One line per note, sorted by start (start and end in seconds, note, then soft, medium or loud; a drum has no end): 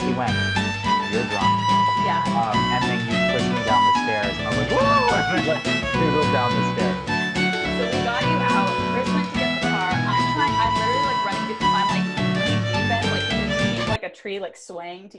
0.00 0.16 F#1 medium
0.00 0.10 B3 medium
0.00 0.11 D4 medium
0.00 0.11 F#4 medium
0.00 0.12 B4 loud
0.27 0.72 G1 medium
0.27 0.47 G3 medium
0.27 0.47 A3 medium
0.27 0.47 D4 medium
0.27 0.47 A4 medium
0.27 0.57 G5 loud
0.27 kick soft
0.27 ride medium
0.55 0.66 G3 medium
0.55 0.66 A3 medium
0.55 0.67 D4 medium
0.55 0.67 A4 medium
0.55 0.84 A5 loud
0.55 kick soft
0.55 hi-hat pedal medium
0.55 ride medium
0.74 ride soft
0.84 1.29 D2 medium
0.84 1.03 G3 medium
0.84 1.04 A3 medium
0.84 1.04 D4 medium
0.84 1.04 A4 medium
0.84 1.00 B5 loud
0.84 kick soft
0.84 ride medium
1.02 1.28 A5 loud
1.12 1.23 G3 medium
1.12 1.23 A3 medium
1.12 1.23 D4 medium
1.12 1.24 A4 medium
1.12 kick soft
1.12 hi-hat pedal medium
1.12 ride medium
1.30 1.40 A5 medium
1.30 ride soft
1.40 1.85 A1 medium
1.40 1.60 E3 medium
1.40 1.60 G3 medium
1.40 1.60 C#4 medium
1.40 1.60 E4 medium
1.40 1.60 A4 medium
1.40 1.56 B5 loud
1.40 kick soft
1.40 ride medium
1.58 2.38 B5 loud
1.68 1.79 E3 medium
1.68 1.79 G3 medium
1.68 1.80 C#4 medium
1.68 1.80 E4 medium
1.68 1.80 A4 medium
1.68 kick soft
1.68 hi-hat pedal medium
1.68 ride medium
1.86 ride soft
1.96 2.42 E1 medium
1.96 2.16 E3 soft
1.96 2.17 G3 medium
1.96 2.17 C#4 medium
1.96 2.17 E4 medium
1.96 2.17 A4 medium
1.96 kick soft
1.96 ride medium
2.25 2.36 E3 medium
2.25 2.36 G3 medium
2.25 2.36 C#4 medium
2.25 2.37 E4 medium
2.25 2.37 A4 medium
2.25 kick soft
2.25 hi-hat pedal medium
2.25 ride medium
2.43 ride soft
2.51 2.76 B1 medium
2.51 2.73 B2 medium
2.51 2.73 F#3 medium
2.51 2.73 A3 medium
2.51 2.73 D4 medium
2.51 2.73 F#4 medium
2.51 2.83 B5 loud
2.51 kick soft
2.51 ride medium
2.81 3.06 B1 medium
2.81 2.92 B2 medium
2.81 2.92 F#3 medium
2.81 2.93 A3 medium
2.81 2.93 D4 medium
2.81 2.93 F#4 medium
2.81 3.09 A5 loud
2.81 kick soft
2.81 hi-hat pedal medium
2.81 ride medium
3.00 ride soft
3.10 3.34 C#2 medium
3.10 3.29 B2 soft
3.10 3.29 F#3 medium
3.10 3.30 A3 medium
3.10 3.30 D4 medium
3.10 3.30 F#4 medium
3.10 3.30 E5 medium
3.10 kick soft
3.10 ride medium
3.29 3.52 D5 medium
3.38 3.62 D2 medium
3.38 3.49 B2 medium
3.38 3.49 F#3 medium
3.38 3.50 A3 medium
3.38 3.50 D4 medium
3.38 3.50 F#4 medium
3.38 kick soft
3.38 hi-hat pedal medium
3.38 ride medium
3.52 3.58 B4 medium
3.56 3.69 D5 medium
3.56 ride soft
3.66 4.12 E2 medium
3.66 3.86 E3 medium
3.66 3.86 B3 medium
3.66 3.86 D4 medium
3.66 3.86 G#4 medium
3.66 3.96 B5 loud
3.66 kick soft
3.66 ride medium
3.94 4.06 E3 medium
3.94 4.06 B3 medium
3.94 4.06 D4 medium
3.94 4.06 G#4 medium
3.94 4.24 G#5 loud
3.94 kick soft
3.94 hi-hat pedal medium
3.94 ride medium
4.23 4.47 C#2 medium
4.23 4.43 E3 medium
4.23 4.43 B3 medium
4.23 4.43 D4 medium
4.23 4.43 G#4 medium
4.23 4.41 E5 medium
4.23 kick soft
4.23 ride medium
4.39 4.68 D5 medium
4.50 4.76 B1 medium
4.50 4.62 E3 medium
4.50 4.62 B3 medium
4.50 4.62 D4 medium
4.50 4.63 G#4 medium
4.50 kick soft
4.50 hi-hat pedal medium
4.50 ride medium
4.69 4.79 D5 medium
4.69 ride soft
4.79 5.25 A1 medium
4.79 4.99 B2 medium
4.79 4.99 E3 medium
4.79 4.99 A3 medium
4.79 4.99 C#4 medium
4.79 5.00 A4 medium
4.79 5.09 A5 loud
4.79 kick soft
4.79 ride medium
5.08 5.19 B2 medium
5.08 5.19 E3 medium
5.08 5.20 A3 medium
5.08 5.20 C#4 medium
5.08 5.20 A4 medium
5.08 5.38 F#5 medium
5.08 kick soft
5.08 hi-hat pedal medium
5.08 ride medium
5.36 5.82 E2 medium
5.36 5.56 B2 medium
5.36 5.56 E3 medium
5.36 5.56 A3 medium
5.36 5.57 C#4 medium
5.36 5.57 A4 medium
5.36 5.65 E5 medium
5.36 kick soft
5.36 ride medium
5.64 5.76 B2 medium
5.64 5.76 E3 medium
5.64 5.76 A3 medium
5.64 5.76 C#4 medium
5.64 5.76 A4 medium
5.64 5.81 E5 medium
5.64 kick soft
5.64 snare soft
5.64 hi-hat pedal medium
5.64 ride medium
5.82 5.95 C#5 medium
5.82 kick medium
5.82 ride soft
5.93 6.16 B1 medium
5.93 6.12 B2 medium
5.93 6.13 F#3 medium
5.93 6.13 A3 medium
5.93 6.13 D4 medium
5.93 6.13 F#4 medium
5.93 6.96 B4 loud
5.93 kick soft
5.93 ride medium
6.21 6.45 A1 medium
6.21 6.32 B2 medium
6.21 6.32 F#3 medium
6.21 6.32 A3 medium
6.21 6.33 D4 medium
6.21 6.33 F#4 medium
6.21 kick soft
6.21 hi-hat pedal medium
6.21 ride medium
6.49 6.74 B1 medium
6.49 6.69 B2 medium
6.49 6.69 F#3 medium
6.49 6.69 A3 medium
6.49 6.69 D4 medium
6.49 6.70 F#4 medium
6.49 kick soft
6.49 ride medium
6.78 7.02 C#2 medium
6.78 6.89 B2 medium
6.78 6.89 F#3 medium
6.78 6.89 A3 medium
6.78 6.90 D4 medium
6.78 6.90 F#4 medium
6.78 kick soft
6.78 hi-hat pedal medium
6.78 ride medium
7.06 7.29 D2 medium
7.06 7.26 D3 medium
7.06 7.26 F#3 medium
7.06 7.26 A3 medium
7.06 7.26 E4 medium
7.06 7.26 F#4 medium
7.06 7.33 A5 medium
7.06 kick soft
7.06 ride medium
7.35 7.59 E2 medium
7.35 7.46 D3 medium
7.35 7.46 F#3 medium
7.35 7.46 A3 medium
7.35 7.46 E4 medium
7.35 7.46 F#4 medium
7.35 7.66 F#5 medium
7.35 kick soft
7.35 hi-hat pedal medium
7.35 ride medium
7.52 7.89 A3 medium
7.52 7.89 D4 medium
7.52 7.89 E4 medium
7.52 7.90 F#4 medium
7.52 7.90 A4 medium
7.52 ride medium
7.63 7.88 D2 medium
7.63 7.83 D3 medium
7.63 7.83 F#3 medium
7.63 7.83 A3 medium
7.63 7.83 E4 medium
7.63 7.83 F#4 medium
7.63 7.84 E5 medium
7.63 kick soft
7.83 8.10 D5 medium
7.91 8.16 C#2 medium
7.91 8.02 D3 medium
7.91 8.03 F#3 medium
7.91 8.03 A3 medium
7.91 8.03 E4 medium
7.91 8.03 F#4 medium
7.91 kick soft
7.91 hi-hat pedal medium
7.91 ride medium
8.12 8.25 D5 medium
8.20 8.66 B1 medium
8.20 8.40 B2 soft
8.20 8.40 F#3 medium
8.20 8.40 A3 medium
8.20 8.40 D4 medium
8.20 8.40 F#4 medium
8.20 8.39 B4 medium
8.20 kick soft
8.20 ride medium
8.40 9.19 B4 medium
8.48 8.59 B2 medium
8.48 8.59 F#3 medium
8.48 8.59 A3 medium
8.48 8.60 D4 medium
8.48 8.60 F#4 medium
8.48 kick soft
8.48 hi-hat pedal medium
8.48 ride medium
8.66 9.03 A3 medium
8.66 9.03 B3 medium
8.66 9.03 D4 medium
8.66 9.03 F#4 medium
8.66 9.03 A4 medium
8.66 ride medium
8.77 9.23 F#1 medium
8.77 8.96 B2 medium
8.77 8.97 F#3 medium
8.77 8.97 A3 medium
8.77 8.97 D4 medium
8.77 8.97 F#4 medium
8.77 kick soft
9.05 9.16 B2 medium
9.05 9.16 F#3 medium
9.05 9.16 A3 medium
9.05 9.17 D4 medium
9.05 9.17 F#4 medium
9.05 kick soft
9.05 hi-hat pedal medium
9.05 ride medium
9.24 ride soft
9.34 9.79 E2 medium
9.34 9.53 E3 medium
9.34 9.53 G#3 medium
9.34 9.53 B3 medium
9.34 9.54 E4 medium
9.34 9.54 G#4 medium
9.34 9.65 E5 loud
9.34 kick soft
9.34 ride medium
9.61 9.72 E3 medium
9.61 10.04 E3 medium
9.61 10.04 G#3 medium
9.61 9.73 G#3 medium
9.61 9.73 B3 medium
9.61 10.04 B3 medium
9.61 9.73 E4 medium
9.61 10.04 E4 medium
9.61 9.73 G#4 medium
9.61 10.04 G#4 medium
9.61 9.93 F#5 medium
9.61 kick soft
9.61 hi-hat pedal medium
9.61 ride medium
9.80 ride soft
9.89 10.36 B1 medium
9.89 10.09 E3 medium
9.89 10.09 G#3 medium
9.89 10.09 B3 medium
9.89 10.10 E4 medium
9.89 10.10 G#4 medium
9.89 10.08 G#5 medium
9.89 kick soft
9.89 ride medium
10.10 10.35 B5 medium
10.17 10.29 E3 medium
10.17 10.29 G#3 medium
10.17 10.29 B3 medium
10.17 10.29 E4 medium
10.17 10.29 G#4 medium
10.17 kick soft
10.17 hi-hat pedal medium
10.17 ride medium
10.36 10.73 E3 medium
10.36 10.73 A3 medium
10.36 10.73 C#4 medium
10.36 10.73 E4 medium
10.36 10.73 A4 medium
10.36 10.47 B5 medium
10.46 10.92 A1 medium
10.46 10.66 C#3 medium
10.46 10.66 E3 medium
10.46 10.66 A3 medium
10.46 10.67 C#4 medium
10.46 10.67 A4 medium
10.46 10.64 B5 medium
10.46 kick soft
10.46 ride medium
10.64 11.47 B5 loud
10.64 kick medium
10.75 10.86 C#3 medium
10.75 10.86 E3 medium
10.75 10.86 A3 medium
10.75 10.87 C#4 medium
10.75 10.86 A4 medium
10.75 kick soft
10.75 hi-hat pedal medium
10.75 ride medium
10.92 11.02 E3 medium
10.92 11.02 A3 medium
10.92 11.02 C#4 medium
10.92 11.02 E4 medium
10.92 11.03 A4 medium
10.92 ride soft
11.03 11.49 E2 medium
11.03 11.23 C#3 medium
11.03 11.23 E3 medium
11.03 11.23 A3 medium
11.03 11.23 C#4 medium
11.03 11.24 A4 medium
11.03 kick soft
11.03 ride medium
11.31 11.42 C#3 medium
11.31 11.43 E3 medium
11.31 11.42 A3 medium
11.31 11.43 C#4 medium
11.31 11.43 A4 medium
11.31 kick soft
11.31 hi-hat pedal medium
11.31 ride medium
11.60 12.05 D2 medium
11.60 11.79 D3 medium
11.60 11.80 F#3 medium
11.60 11.80 A3 medium
11.60 11.80 D4 medium
11.60 11.80 F#4 medium
11.60 11.91 B5 loud
11.60 kick soft
11.60 ride medium
11.78 ride soft
11.88 12.00 D3 medium
11.88 12.00 F#3 medium
11.88 12.00 A3 medium
11.88 12.00 D4 medium
11.88 12.00 F#4 medium
11.88 12.19 A5 medium
11.88 kick soft
11.88 hi-hat pedal medium
11.88 ride medium
12.05 12.15 F#3 medium
12.05 12.16 A3 medium
12.05 12.16 D4 medium
12.05 12.16 F#4 medium
12.05 12.16 A4 medium
12.17 12.41 B1 medium
12.17 12.36 D3 soft
12.17 12.37 F#3 medium
12.17 12.37 A3 medium
12.17 12.37 D4 medium
12.17 12.37 F#4 medium
12.17 12.34 E5 medium
12.17 kick soft
12.17 ride medium
12.35 12.61 D5 medium
12.35 ride soft
12.45 12.69 A1 medium
12.45 12.56 D3 medium
12.45 12.56 F#3 medium
12.45 12.57 A3 medium
12.45 12.57 D4 medium
12.45 12.57 F#4 medium
12.45 kick soft
12.45 hi-hat pedal medium
12.45 ride medium
12.64 12.75 D5 medium
12.73 13.19 G1 medium
12.73 12.93 D3 medium
12.73 12.93 G3 medium
12.73 12.93 A#3 medium
12.73 12.93 D4 medium
12.73 12.93 A4 medium
12.73 13.02 A5 loud
12.73 kick soft
12.73 ride medium
13.01 13.13 D3 medium
13.01 13.13 G3 medium
13.01 13.44 A3 medium
13.01 13.44 A#3 medium
13.01 13.14 A#3 medium
13.01 13.44 D4 medium
13.01 13.14 D4 medium
13.01 13.44 G4 medium
13.01 13.44 A4 medium
13.01 13.14 A4 medium
13.01 13.32 G5 medium
13.01 kick soft
13.01 hi-hat pedal medium
13.01 ride medium
13.20 ride soft
13.30 13.54 C#2 medium
13.30 13.50 D3 medium
13.30 13.50 G3 medium
13.30 13.50 A#3 medium
13.30 13.50 D4 medium
13.30 13.50 A4 medium
13.30 13.48 E5 medium
13.30 kick soft
13.30 ride medium
13.49 13.75 D5 medium
13.59 13.83 A#1 medium
13.59 13.70 D3 medium
13.59 13.70 G3 medium
13.59 13.70 A#3 medium
13.59 13.70 D4 medium
13.59 13.70 A4 medium
13.59 kick soft
13.59 hi-hat pedal medium
13.59 ride medium
13.76 13.87 D5 medium
13.76 snare soft
13.76 ride soft
13.87 13.96 A1 medium
13.87 13.96 B2 medium
13.87 13.96 E3 medium
13.87 13.96 A3 medium
13.87 13.96 C#4 medium
13.87 13.96 A4 medium
13.87 13.96 A5 medium
13.87 kick soft
13.87 ride medium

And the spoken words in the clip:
He went, "You're drunk," yeah. um, and then you pushed me down the stairs, and I was like, "Woo!" and I like doodled down the stairs. So we got you out. Chris went to get the car. I'm trying. I'm literally like running. Def- I'm like running defense, like because you keep like a tree like swaying to